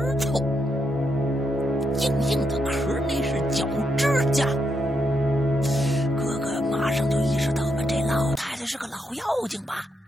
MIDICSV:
0, 0, Header, 1, 3, 480
1, 0, Start_track
1, 0, Key_signature, 4, "minor"
1, 0, Tempo, 500000
1, 8020, End_track
2, 0, Start_track
2, 0, Title_t, "Analog synth pad"
2, 0, Program_c, 0, 89
2, 0, Note_on_c, 0, 56, 81
2, 0, Note_on_c, 0, 64, 73
2, 0, Note_on_c, 0, 73, 84
2, 0, Note_on_c, 0, 76, 79
2, 4555, Note_off_c, 0, 56, 0
2, 4563, Note_on_c, 0, 57, 78
2, 4567, Note_off_c, 0, 73, 0
2, 7280, Note_on_c, 0, 72, 74
2, 8020, Note_off_c, 0, 57, 0
2, 8020, Note_off_c, 0, 64, 0
2, 8020, Note_off_c, 0, 72, 0
2, 8020, Note_off_c, 0, 76, 0
2, 8020, End_track
3, 0, Start_track
3, 0, Title_t, "Synth drone"
3, 0, Program_c, 1, 95
3, 0, Note_on_c, 1, 37, 78
3, 0, Note_on_c, 1, 49, 72
3, 8020, Note_off_c, 1, 37, 0
3, 8020, Note_off_c, 1, 49, 0
3, 8020, End_track
0, 0, End_of_file